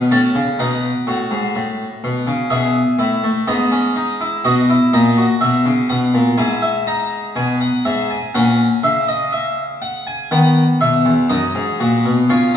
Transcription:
Already playing: B2
0.11 A2 C#4 A5
0.35 C#3
0.59 B2 D#4 F#5
1.07 A2 F#4
1.31 G#2
1.55 A2
2.04 B2
2.27 C#3
2.50 B2 G#4 E5
2.99 A2 E4
3.24 A3
3.47 G#2 B3 D#5
3.72 C#4
3.96 D#4
4.21 E4
4.44 B2 F#4 D#5
4.70 E4
4.93 A#2 D#4 D#5
5.17 F#4
5.41 B2 E5
5.66 C#3
5.89 B2 F#5
6.14 A#2
6.38 G#2 E4 G#5
6.62 E5
6.87 D#4 A#5
7.36 B2 G#5
7.61 F#5
7.85 G#2 E5
8.11 G#5
8.35 A#2 C#4 F#5
8.83 C#3 E5
9.08 D#5
9.33 E5
9.82 F#5
10.07 G#5
10.31 D#3 B3 F#5
10.81 B2 E5
11.05 E2
11.30 F#2 D#4 D#5
11.55 G#2
11.80 A#2 F#4
12.05 B2
12.30 C#3 F4 C#5

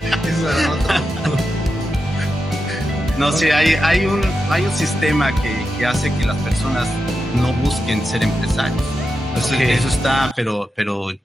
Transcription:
Already playing: A1 A2 E3 G3 A3 C4 E4 G4 A4 E5 G5 C6
0.23 E3 C4 E4 A4 C5, snare, tambourine, crash
0.38 snare, tambourine
0.50 E2 E3 G3 C4 E4 E5, tambourine, crash
0.66 tambourine
0.80 A2 E3 G3 A3 C4 E4 A4, kick, tambourine, crash
0.96 tambourine
1.09 C4 E4 A4, tambourine, crash
1.24 tambourine
1.37 A1 E3 G3 C4 E4 G4 A4 E5, snare, tambourine, crash
1.65 G3 C4 E4, kick, tambourine, crash
1.81 tambourine
1.94 G1 G2 D3 G3 B3 D4 G4 B4 F#5 G5 D6, kick, crash
2.09 tambourine
2.14 E5
2.23 B3, tambourine, crash
2.32 D5
2.51 G3 B3 D4 G4 F#5, snare, tambourine, crash
2.67 G5, snare
2.80 D2 B3 D4, tambourine, crash
2.89 E5
2.96 tambourine
3.08 G2 D3 G3 B3 D4 G4 D5, kick, crash
3.36 G3 B3 D4 G4, tambourine, crash
3.65 G1 D3 G3 B3 D4 G4, snare, tambourine, crash
3.94 B3 D4, kick, tambourine, crash
4.09 tambourine
4.22 G1 G2 D3 G3 B3 D4 G4 F#5, kick, crash
4.37 tambourine
4.44 G5
4.51 B3, tambourine, crash
4.63 A5
4.79 G3 B3 D4 G4 G5, snare, tambourine, crash
4.94 snare, tambourine
5.07 D2 B3 D4, tambourine, crash
5.13 B5
5.24 tambourine
5.36 G2 D3 G3 B3 D4 G4, kick, crash
5.65 G3 B3 D4 G4, tambourine, crash
5.93 G1 D3 G3 B3 D4 G4, snare, tambourine, crash
6.23 F#3 B3 D4, kick, tambourine, crash
6.38 tambourine
6.51 A1 A2 E3 G3 A3 C4 E4 A4 E5 C6, kick, crash
6.67 tambourine
6.72 F#5
6.80 E3, tambourine, crash
6.91 G5
7.08 E3 C4 E4 A4 A5, snare, tambourine, crash
7.23 tambourine
7.37 E2 E3 G3 C4 E4 G5, tambourine, crash
7.53 tambourine
7.65 A2 E3 G3 A3 C4 E4 A4, kick, crash
7.93 C4 E4 A4, tambourine, crash
8.21 A1 E3 G3 C4 E4 G4 A4, snare, tambourine, crash
8.50 G3 C4 E4, kick, tambourine, crash
8.66 tambourine
8.78 D2 D3 A3 C4 D4 F#4 A4 D5 F#5, kick, crash
8.94 F#5, tambourine
9.07 A3, tambourine, crash
9.16 A5
9.23 tambourine
9.34 D3 C4 F#4 A4 F#5, snare, crash
9.38 tambourine
9.51 G5, snare
9.63 A1 A3 C4 F#4, tambourine, crash
9.71 A5
9.92 D3 A3 C4 F#4 A4 F#5, kick, crash
10.08 tambourine
10.22 C4 F#4 A4, tambourine, crash

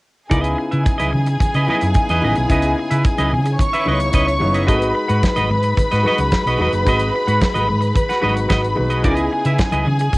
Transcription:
0.30 C#2 C#3 B3 D#4 E4 G#4 A#4 D5 G#5, kick, closed hi-hat, muted conga
0.41 E4 B4 D#5, closed hi-hat
0.58 muted clean electric guitar stroke
0.71 C#3 E4 B4 E5, closed hi-hat
0.85 muted clean electric guitar stroke, kick, closed hi-hat
0.98 C#2 E4 B4 D#5, closed hi-hat, high conga
1.12 C#3, muted clean electric guitar stroke, low conga
1.26 muted clean electric guitar stroke, closed hi-hat
1.40 muted clean electric guitar stroke, muted fingered electric bass stroke, kick, closed hi-hat, muted conga, low conga
1.54 C#3 E4 B4 D#5, closed hi-hat, muted conga
1.66 C#3 B3 D#4 E4 B4, high conga
1.70 D#5
1.81 F#2, muted clean electric guitar stroke, closed hi-hat
1.94 muted clean electric guitar stroke, kick, closed hi-hat, muted conga, high conga
2.09 E2 E4 B4 D#5, closed hi-hat, muted conga
2.21 A1 C#3 B3 D#4 E4 B4 D#5, high conga, low conga
2.36 B1, muted clean electric guitar stroke, closed hi-hat
2.48 C#2 C#3 B3 D#4 E4 B4 D#5, kick, closed hi-hat
2.62 closed hi-hat
2.78 muted clean electric guitar stroke
2.91 C#3 E4 B4 E5, closed hi-hat
3.05 muted clean electric guitar stroke, kick, closed hi-hat, muted conga
3.18 C#2 E4 B4 D#5, closed hi-hat, high conga
3.31 C#3, muted clean electric guitar stroke, low conga
3.45 muted clean electric guitar stroke, closed hi-hat
3.58 C#5 C#6, muted clean electric guitar stroke, kick, closed hi-hat, muted conga, low conga
3.73 E4 B4 E5, closed hi-hat
3.85 C#2 C#3 B3 D#4 E4 B4 D#5, high conga
4.00 muted clean electric guitar stroke, closed hi-hat
4.13 C#2 E4 B4 D#5, kick, closed hi-hat, high conga
4.27 muted clean electric guitar stroke, closed hi-hat
4.39 F#1 C#3 B3 D#4 E4, muted clean electric guitar stroke, high conga, low conga
4.54 E4 B4 D#5, closed hi-hat
4.67 G#1 G#3 D#4 F#4 A4 B4 D#5 B5, kick, closed hi-hat
4.75 B4
4.82 closed hi-hat, muted conga
4.95 muted clean electric guitar stroke
5.08 G#2 F#4 B4 F#5, closed hi-hat
5.23 muted clean electric guitar stroke, kick, snare, closed hi-hat, muted conga
5.36 G#1 F#4 B4 D#5, closed hi-hat, muted conga, high conga
5.50 G#2, muted clean electric guitar stroke, low conga
5.63 muted clean electric guitar stroke, closed hi-hat
5.77 muted clean electric guitar stroke, muted fingered electric bass stroke, kick, closed hi-hat, muted conga, low conga
5.91 G#2 F#4 B4 D#5, snare, closed hi-hat, muted conga
6.03 G#3 D#4 F#4 B4, high conga
6.07 B4 D#5
6.18 C#2, muted clean electric guitar stroke, closed hi-hat
6.32 muted clean electric guitar stroke, kick, snare, closed hi-hat, muted conga, high conga
6.45 B1 F#4 B4 D#5, closed hi-hat, muted conga
6.58 E1 G#3 D#4 F#4 B4, high conga, low conga
6.62 D#5
6.73 F#1, muted clean electric guitar stroke, closed hi-hat
6.84 G#1 G#3 D#4 F#4 B4, kick, closed hi-hat
6.88 B4 D#5
6.99 closed hi-hat, muted conga
7.15 muted clean electric guitar stroke
7.27 G#2 F#4 B4 F#5, closed hi-hat
7.41 muted clean electric guitar stroke, kick, snare, closed hi-hat
7.54 G#1 F#4 B4 D#5, closed hi-hat, muted conga, high conga
7.68 G#2, muted clean electric guitar stroke, low conga
7.81 muted clean electric guitar stroke, closed hi-hat
7.95 muted clean electric guitar stroke, kick, closed hi-hat, muted conga, low conga
8.09 F#4 B4 F#5, snare, closed hi-hat, muted conga
8.21 G#1 G#3 D#4 F#4 B4 D#5, high conga
8.36 muted clean electric guitar stroke, closed hi-hat
8.49 G#1 F#4 B4 D#5, kick, snare, closed hi-hat, high conga
8.62 muted clean electric guitar stroke, closed hi-hat, muted conga
8.75 B1 G#3 D#4 F#4 B4, muted clean electric guitar stroke, high conga, low conga
8.90 F#4 B4 D#5, closed hi-hat
9.03 C#2 C#3 B3 D#4 E4 G#4 A#4 D#5 G#5, kick, closed hi-hat, muted conga
9.15 E4 B4, closed hi-hat, muted conga
9.32 muted clean electric guitar stroke
9.45 C#3 E4 B4 E5, closed hi-hat
9.59 muted clean electric guitar stroke, kick, snare, closed hi-hat
9.71 C#2 E4 B4 D#5, closed hi-hat, muted conga, high conga
9.86 C#3, muted clean electric guitar stroke, low conga
9.99 muted clean electric guitar stroke, closed hi-hat
10.13 muted clean electric guitar stroke, muted fingered electric bass stroke, kick, closed hi-hat, muted conga, low conga

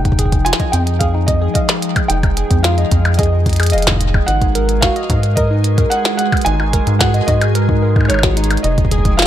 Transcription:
Already playing: F1 F3 G#3 D#4 G#4 G5
0.05 D#4, kick, closed hi-hat
0.12 kick
0.19 G#4, kick, closed hi-hat
0.26 kick
0.32 kick, closed hi-hat
0.45 F4 G#5, closed hi-hat
0.53 snare
0.60 D#5, kick, closed hi-hat
0.72 F2 G5, closed hi-hat
0.87 closed hi-hat
0.99 G#4 F5, kick, closed hi-hat
1.14 D#4
1.26 D#5, kick, closed hi-hat
1.42 G#4
1.54 D#5 F5, kick, closed hi-hat
1.69 snare, closed hi-hat
1.82 closed hi-hat
1.96 kick, closed hi-hat, percussion blips
2.08 F1 D#4 G5, closed hi-hat
2.23 D#4, kick, closed hi-hat, percussion blips
2.37 G#4, closed hi-hat
2.51 F2, kick, closed hi-hat
2.63 F4 F5, snare, closed hi-hat
2.78 D#5, closed hi-hat
2.92 F2, kick, closed hi-hat
3.05 closed hi-hat, percussion blips
3.14 D#5, closed hi-hat
3.19 G#4, kick, closed hi-hat
3.23 closed hi-hat
3.32 D#4
3.46 kick, closed hi-hat
3.49 closed hi-hat
3.53 closed hi-hat
3.56 closed hi-hat
3.60 G#4, closed hi-hat, percussion blips
3.63 closed hi-hat
3.67 closed hi-hat
3.70 D#5, closed hi-hat
3.73 F1 F5, closed hi-hat
3.78 closed hi-hat
3.82 closed hi-hat
3.87 kick, snare
3.92 kick
3.96 kick
4.01 kick, closed hi-hat
4.05 kick
4.10 kick
4.14 kick, percussion blips
4.27 G#1 G#3 D#4 F#4 A#4 B4 F#5, closed hi-hat
4.42 D#4, kick, closed hi-hat
4.55 A#4, closed hi-hat
4.69 closed hi-hat
4.81 F#4 F5, kick, snare, closed hi-hat
4.96 D#5, closed hi-hat
5.10 G#2, kick, closed hi-hat
5.23 closed hi-hat
5.36 A#4 D#5, kick, closed hi-hat
5.51 D#4
5.64 closed hi-hat
5.78 A#4, kick, closed hi-hat
5.90 F#5, closed hi-hat
6.05 snare, closed hi-hat
6.17 F#5, closed hi-hat
6.32 kick, closed hi-hat, percussion blips
6.37 closed hi-hat
6.41 G#5, closed hi-hat
6.46 G#1 D#4 G#4, closed hi-hat
6.60 D#4, percussion blips
6.73 A#4, kick, closed hi-hat
6.87 G#2, closed hi-hat
6.99 F#4 F#5, kick, snare, closed hi-hat
7.14 D#5, closed hi-hat
7.26 G#2 D#5, kick, closed hi-hat
7.42 closed hi-hat, percussion blips
7.55 A#4, closed hi-hat
7.69 D#4, kick
7.82 A#4
7.96 D#4, kick, percussion blips
8.01 percussion blips
8.05 C#5, percussion blips
8.10 G#1 D#4, closed hi-hat, percussion blips
8.14 percussion blips
8.19 percussion blips
8.23 F#4, kick, snare, closed hi-hat
8.37 D#4, closed hi-hat
8.44 closed hi-hat
8.51 closed hi-hat, percussion blips
8.57 closed hi-hat
8.63 F1 F3 D#4 D#5 G5, closed hi-hat
8.78 D#4, kick, closed hi-hat
8.85 kick
8.91 G#4, kick, closed hi-hat
8.98 kick
9.05 kick, closed hi-hat
9.17 F4 F5, snare, closed hi-hat
9.22 snare

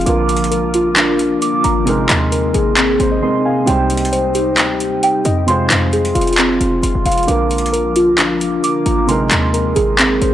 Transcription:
Already playing: F3 F4
0.01 D3, closed hi-hat
0.06 A#1 D3 A#3 F4 A#4 D6, closed hi-hat
0.29 closed hi-hat
0.36 closed hi-hat
0.44 closed hi-hat
0.51 A#4, closed hi-hat
0.74 F4, closed hi-hat
0.96 D4, clap, closed hi-hat
1.19 closed hi-hat
1.42 D6, closed hi-hat
1.64 G#1 A#5, closed hi-hat
1.85 C3 G#3 D#4 A#4 C6, closed hi-hat
2.09 D#2, clap, closed hi-hat
2.32 A#4, closed hi-hat
2.54 G#1 G#4, closed hi-hat
2.77 C4, clap, closed hi-hat
3.00 G#1 C5, closed hi-hat
3.12 D#5
3.21 C3 G#3 D#4 A#4 D#5 C6
3.45 F5 G#5
3.65 C2 C3 G3 D#4 C5 G5, closed hi-hat
3.90 closed hi-hat
3.97 closed hi-hat
4.05 closed hi-hat
4.12 C5, closed hi-hat
4.35 G4, closed hi-hat
4.58 D2 D#4, clap, closed hi-hat
4.80 closed hi-hat
5.03 G5, closed hi-hat
5.25 F2 D#5, closed hi-hat
5.46 C3 F3 G#3 F4 C5 C6, closed hi-hat
5.70 F2, clap, closed hi-hat
5.93 G#4, closed hi-hat
6.05 closed hi-hat
6.15 F1 F4, closed hi-hat, open hi-hat
6.21 closed hi-hat
6.27 closed hi-hat
6.33 closed hi-hat
6.38 C4, clap, closed hi-hat
6.60 F1, closed hi-hat
6.83 F1 C6, closed hi-hat
6.95 F1
7.06 F1 F5, closed hi-hat
7.12 closed hi-hat
7.18 closed hi-hat
7.23 D3, closed hi-hat
7.28 A#1 D3 F3 A#3 F4 A#4 D6, closed hi-hat
7.51 closed hi-hat
7.58 closed hi-hat
7.66 closed hi-hat
7.72 A#4, closed hi-hat
7.96 F4, closed hi-hat
8.18 D4, clap, closed hi-hat
8.41 closed hi-hat
8.64 D6, closed hi-hat
8.86 G#1 A#5, closed hi-hat
9.07 C3 G#3 D#4 A#4 C6, closed hi-hat
9.31 D#2, clap, closed hi-hat
9.54 A#4, closed hi-hat
9.76 G#1 G#4, closed hi-hat
9.99 C4, clap, closed hi-hat
10.21 G#1 C5, closed hi-hat

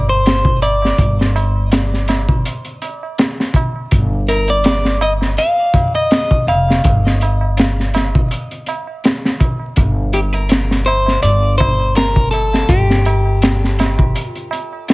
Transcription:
Already playing: G1
0.08 C5, tabla na
0.25 snare, closed hi-hat, tabla na
0.45 kick
0.62 D5, closed hi-hat, tabla na
0.82 snare, tabla na
0.98 G1, kick, closed hi-hat, tabla na
1.21 snare
1.36 closed hi-hat, tabla na
1.56 tabla na
1.71 snare, closed hi-hat, tabla na
1.94 snare
2.08 snare, closed hi-hat, tabla na
2.29 kick, tabla na
2.45 closed hi-hat, tabla na
2.65 closed hi-hat
2.82 closed hi-hat, tabla na
3.03 tabla na
3.18 snare, closed hi-hat, tabla na
3.40 snare
3.54 kick, closed hi-hat, tabla na
3.76 tabla na
3.91 G1, kick, closed hi-hat, tabla na
4.28 A#4, closed hi-hat, tabla na
4.48 D5, closed hi-hat, tabla na
4.64 snare, closed hi-hat, tabla na
4.85 snare
5.01 D#5, closed hi-hat, tabla na
5.21 snare, tabla na
5.38 F5, closed hi-hat, tabla na
5.74 kick, closed hi-hat, tabla na, tabla ge
5.95 D#5, tabla na
6.11 snare, closed hi-hat, tabla na
6.31 kick
6.47 F1 F5, closed hi-hat, tabla na
6.68 snare, tabla na
6.84 G1, kick, closed hi-hat, tabla na
7.06 snare
7.21 closed hi-hat, tabla na
7.41 tabla na
7.57 snare, closed hi-hat, tabla na
7.80 snare
7.94 snare, closed hi-hat, tabla na
8.14 kick, tabla na
8.31 closed hi-hat, tabla na
8.51 closed hi-hat
8.66 closed hi-hat, tabla na
8.87 tabla na
9.04 snare, closed hi-hat, tabla na
9.25 snare
9.40 kick, closed hi-hat, tabla na
9.59 tabla na
9.76 G1, kick, closed hi-hat, tabla na
10.13 G4, closed hi-hat, tabla na
10.33 A#4, closed hi-hat, tabla na
10.49 snare, closed hi-hat, tabla na
10.71 snare
10.86 C5, closed hi-hat, tabla na
11.06 snare, tabla na
11.22 G1 D5, closed hi-hat, tabla na
11.58 C5, kick, closed hi-hat, tabla na, tabla ge
11.80 tabla na
11.95 A#4, snare, closed hi-hat, tabla na
12.16 kick
12.31 A4, closed hi-hat, tabla na
12.53 snare, tabla na
12.69 G1 G4, kick, closed hi-hat, tabla na
12.90 snare
13.05 closed hi-hat, tabla na
13.26 tabla na
13.42 snare, closed hi-hat, tabla na
13.64 snare
13.79 snare, closed hi-hat, tabla na
13.98 kick, tabla na
14.14 closed hi-hat, tabla na
14.31 F4
14.35 closed hi-hat
14.51 closed hi-hat, tabla na
14.73 tabla na
14.88 snare, closed hi-hat, tabla na

